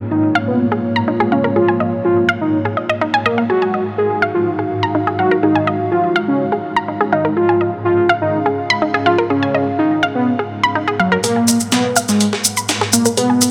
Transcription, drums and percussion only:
11.24 closed hi-hat, shaker
11.48 closed hi-hat, shaker
11.60 shaker
11.72 snare, closed hi-hat, shaker
11.96 closed hi-hat, shaker
12.09 snare, shaker
12.20 closed hi-hat, shaker
12.33 snare
12.45 closed hi-hat, shaker
12.57 shaker
12.69 snare, closed hi-hat, shaker
12.81 snare
12.93 closed hi-hat, shaker
13.05 shaker
13.17 closed hi-hat, shaker
13.41 closed hi-hat, shaker

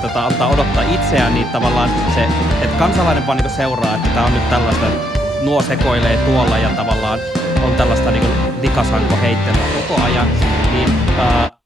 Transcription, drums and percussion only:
0.30 snare, open hi-hat
0.53 kick
0.74 kick, open hi-hat
1.18 snare, open hi-hat
1.64 snare
1.86 snare
1.96 snare
2.08 snare
2.29 snare
2.41 snare
2.51 kick, open hi-hat
2.95 snare, open hi-hat
3.39 kick, open hi-hat
3.83 snare, open hi-hat
4.05 kick
4.27 kick, open hi-hat
4.72 snare, open hi-hat
4.83 snare
5.15 kick, open hi-hat
5.60 snare, open hi-hat
5.81 kick
6.03 kick, open hi-hat
6.47 snare, open hi-hat
6.91 kick, open hi-hat
7.35 snare, open hi-hat
7.57 kick
7.79 kick, open hi-hat
8.22 snare, open hi-hat
8.66 kick, open hi-hat
9.10 snare, open hi-hat
9.54 kick, crash
9.76 crash
9.97 snare, crash
10.19 crash
10.42 kick, crash
10.64 kick, crash
10.87 snare, crash
11.08 kick, crash
11.30 kick, crash

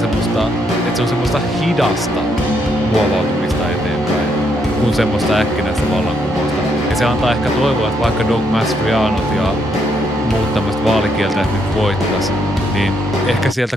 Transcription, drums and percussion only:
0.13 kick, open hi-hat
0.41 kick
0.69 snare, open hi-hat
1.25 kick, open hi-hat
1.82 snare, open hi-hat
2.38 kick, crash
2.66 kick
2.94 snare, open hi-hat
3.51 kick, open hi-hat
4.07 snare, open hi-hat
4.64 kick, open hi-hat
4.93 kick
5.22 snare, open hi-hat
5.78 kick, open hi-hat
6.34 snare
6.49 snare
6.63 snare
6.77 snare
6.91 kick, open hi-hat
7.19 kick
7.47 snare, open hi-hat
8.04 kick, open hi-hat
8.61 snare, open hi-hat
9.18 kick, open hi-hat
9.46 kick
9.74 snare, open hi-hat
10.31 kick, open hi-hat
10.87 snare, open hi-hat
11.44 kick, open hi-hat
11.72 kick
12.01 snare, open hi-hat
12.57 kick, open hi-hat
13.13 snare, open hi-hat

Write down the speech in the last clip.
semmoista, että se on semmoista hidasta muovautumista eteenpäin, kuin semmoista äkkinäistä vallankumousta. Ja se antaa ehkä toivoa, että vaikka Dog Mastrianot ja muut tämmöistä vaalikieltä, että nyt voittas, niin ehkä sieltä